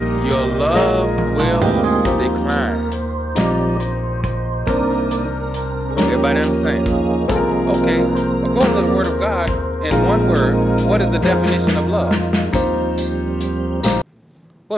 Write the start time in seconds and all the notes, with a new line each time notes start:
Already playing: A#1 A#2 D#3 G3 A#3 D#4 G4 A#4 D#5
0.30 C2, closed hi-hat
0.74 A#1 A#2 G#3 D#4 F4 G#4 A#4 D#5, snare
1.18 high tom
1.39 D4 F4, mid tom
1.60 D2 A#3 C4 D#4 G4, mid tom
1.83 F4 G#4
2.05 D#2 D#3 F3 G3 C4 D#4 F4 G4 C5, kick, closed hi-hat
2.49 A#4, closed hi-hat
2.92 C5, closed hi-hat
3.35 A#1 F3 G3 C4 D#4 F4 G4 D5 D#5, snare, closed hi-hat
3.80 C5, closed hi-hat
4.24 C5, kick, closed hi-hat
4.66 C2 C3 D#3 A#3 C4 D4 D#4 A#4 C5 D5, kick, closed hi-hat
5.11 closed hi-hat
5.54 closed hi-hat
5.91 G#4
5.96 D#2 D#3 F3 A#3 C#4 D#4 G4 A#4, snare, closed hi-hat
6.41 G4, closed hi-hat
6.86 D#4 F4 G#4, kick, closed hi-hat
7.28 C2 C3 F3 A#3 C4 F4 G#4 A4, kick, closed hi-hat
7.36 A#4
7.74 A#4, closed hi-hat
8.09 B4
8.15 C5, closed hi-hat
8.59 D#2 F3 A#3 C4 F4 G#4 A#4 D5, snare, closed hi-hat
9.04 C5, closed hi-hat
9.47 C5, kick, closed hi-hat
9.90 A#1 A#2 D#3 G#3 C4 D#4 F4 G#4 A#4, kick, closed hi-hat
10.35 closed hi-hat
10.78 closed hi-hat
11.20 F2 D#4 F4 G#4 A#4 C5, snare
11.46 snare
11.67 snare
12.11 snare
12.33 snare
12.53 D#2 D#3 F3 G3 C4 D#4 F4 G4 C5, kick, closed hi-hat, tambourine
12.98 closed hi-hat, tambourine
13.41 closed hi-hat
13.83 A#1 D#4 F4 G4 C5, snare, closed hi-hat, tambourine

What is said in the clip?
your love will decline. Everybody understand? Okay, according to the Word of God, in one word, what is the definition of love? What